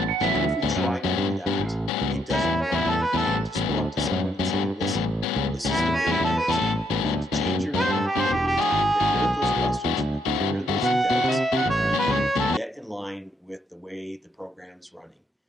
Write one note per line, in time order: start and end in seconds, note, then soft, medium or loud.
0.00 0.11 A1 loud
0.08 0.21 F#5 medium
0.21 0.30 A1 medium
0.21 0.44 A2 medium
0.21 0.44 G3 medium
0.21 0.43 B3 medium
0.21 0.43 C#4 loud
0.21 0.62 E5 loud
0.35 0.52 D2 medium
0.62 0.72 D2 medium
0.62 0.85 A2 medium
0.62 0.85 G3 medium
0.62 0.85 B3 medium
0.62 0.85 C#4 medium
0.76 0.94 F#2 medium
1.04 1.13 F#2 loud
1.04 1.27 A2 medium
1.04 1.27 G3 medium
1.04 1.27 B3 medium
1.04 1.26 C#4 loud
1.18 1.36 G2 medium
1.46 1.61 G2 loud
1.46 1.61 A2 medium
1.46 1.60 G3 medium
1.46 1.60 B3 medium
1.46 1.60 C#4 medium
1.59 1.86 A1 medium
1.88 2.11 A2 medium
1.88 2.11 G3 medium
1.88 2.11 B3 medium
1.88 2.10 C#4 medium
2.01 2.19 C#2 medium
2.30 2.39 C#2 medium
2.30 2.53 A2 medium
2.30 2.53 G3 medium
2.30 2.53 B3 medium
2.30 2.52 C#4 medium
2.30 2.63 E4 medium
2.44 2.62 E2 medium
2.61 2.76 C#4 medium
2.72 2.81 E2 medium
2.72 2.95 A2 medium
2.72 2.95 G3 medium
2.72 2.94 B3 medium
2.72 2.94 C#4 loud
2.72 2.91 E4 medium
2.86 3.03 E2 medium
2.90 3.04 A4 medium
3.02 3.18 B4 medium
3.13 3.22 E2 medium
3.13 3.36 A2 medium
3.13 3.36 G3 medium
3.13 3.36 B3 medium
3.13 3.36 C#4 medium
3.13 3.38 A4 medium
3.27 3.45 A1 loud
3.55 3.64 A1 medium
3.55 3.78 A2 medium
3.55 3.78 G3 medium
3.55 3.78 B3 medium
3.55 3.78 C#4 medium
3.69 3.87 D2 medium
3.97 4.06 D2 medium
3.97 4.20 A2 medium
3.97 4.20 G3 medium
3.97 4.20 B3 medium
3.97 4.19 C#4 medium
4.11 4.29 F#2 medium
4.39 4.48 F#2 medium
4.39 4.62 A2 medium
4.39 4.62 G3 medium
4.39 4.62 B3 medium
4.39 4.62 C#4 loud
4.53 4.71 G2 medium
4.81 4.90 G2 medium
4.81 5.04 A2 medium
4.81 5.04 G3 medium
4.81 5.03 B3 medium
4.81 5.03 C#4 medium
4.95 5.21 A1 loud
5.23 5.46 A2 medium
5.23 5.46 G3 medium
5.23 5.45 B3 medium
5.23 5.45 C#4 loud
5.36 5.54 C#2 medium
5.65 5.73 C#2 medium
5.65 5.88 A2 medium
5.65 5.88 G3 medium
5.65 5.87 B3 medium
5.65 5.87 C#4 medium
5.65 5.97 E4 medium
5.78 5.96 E2 medium
5.95 6.12 C#4 loud
6.07 6.15 E2 medium
6.07 6.30 A2 medium
6.07 6.29 G3 medium
6.07 6.29 B3 medium
6.07 6.29 C#4 medium
6.07 6.22 E4 medium
6.20 6.38 E2 medium
6.24 6.39 A4 medium
6.37 6.53 B4 medium
6.48 6.57 E2 medium
6.48 6.71 A2 medium
6.48 6.71 G3 medium
6.48 6.71 B3 medium
6.48 6.71 C#4 medium
6.48 6.73 A4 medium
6.62 6.80 A1 medium
6.90 6.99 A1 medium
6.90 7.13 A2 medium
6.90 7.13 G3 medium
6.90 7.13 B3 medium
6.90 7.13 C#4 medium
7.03 7.21 D2 medium
7.32 7.41 D2 medium
7.32 7.55 A2 medium
7.32 7.55 G3 medium
7.32 7.55 B3 medium
7.32 7.55 C#4 medium
7.45 7.63 F#2 medium
7.74 7.83 F#2 medium
7.74 7.97 A2 medium
7.74 7.97 G3 medium
7.74 7.97 B3 medium
7.74 7.96 C#4 medium
7.74 7.94 C5 loud
7.88 8.06 G2 medium
7.92 8.08 A4 medium
8.07 8.21 G4 medium
8.16 8.25 G2 medium
8.16 8.30 A2 medium
8.16 8.30 G3 medium
8.16 8.30 B3 medium
8.16 8.30 C#4 medium
8.20 8.35 C5 loud
8.30 8.56 E1 medium
8.30 8.45 G4 medium
8.47 8.62 G4 loud
8.58 8.81 E3 medium
8.58 8.81 G#3 medium
8.58 8.80 D4 medium
8.58 8.80 F#4 medium
8.58 9.81 G#4 loud
8.72 8.90 G#1 medium
9.00 9.09 G#1 medium
9.00 9.23 E3 medium
9.00 9.23 G#3 medium
9.00 9.23 D4 medium
9.00 9.22 F#4 medium
9.14 9.32 B1 medium
9.42 9.51 B1 medium
9.42 9.65 E3 medium
9.42 9.65 G#3 medium
9.42 9.65 D4 medium
9.42 9.64 F#4 loud
9.56 9.74 B1 loud
9.84 9.93 E2 medium
9.84 9.99 E3 medium
9.84 9.99 G#3 medium
9.84 9.98 D4 medium
9.84 9.98 F#4 medium
9.98 10.16 D2 medium
10.26 10.35 D2 medium
10.26 10.49 D3 medium
10.26 10.49 C4 medium
10.26 10.48 E4 loud
10.26 10.48 F#4 loud
10.40 10.58 G2 medium
10.68 10.77 G2 medium
10.68 10.91 D3 medium
10.68 10.91 C4 medium
10.68 10.91 E4 medium
10.68 10.90 F#4 medium
10.82 11.00 B2 medium
10.82 11.30 F#5 loud
11.10 11.19 B2 medium
11.10 11.33 D3 medium
11.10 11.33 C4 medium
11.10 11.32 E4 medium
11.10 11.32 F#4 loud
11.24 11.42 C3 medium
11.29 11.54 E5 loud
11.52 11.61 C3 medium
11.52 11.66 D3 medium
11.52 11.66 C4 medium
11.52 11.66 E4 medium
11.52 11.66 F#4 medium
11.57 11.68 F#5 loud
11.66 11.92 A1 loud
11.70 11.96 C#5 medium
11.93 12.17 A2 medium
11.93 12.16 G3 medium
11.93 12.16 B3 medium
11.93 12.16 C#4 loud
11.99 12.13 B4 loud
12.08 12.26 C#2 medium
12.08 12.37 C#5 loud
12.36 12.45 C#2 loud
12.36 12.57 A2 medium
12.36 12.57 G3 medium
12.36 12.57 B3 medium
12.36 12.57 C#4 loud
12.36 12.51 A4 medium
12.49 12.57 E2 loud
12.49 12.57 F#4 loud